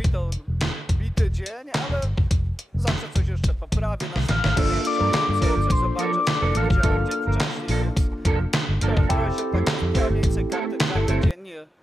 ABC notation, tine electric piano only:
X:1
M:4/4
L:1/8
Q:1/4=106
K:Gdor
V:1 name="Tine electric piano"
z8 | z8 | [B,DFA]8 | [A,B,DFA]8 |
[CEGA]8 |]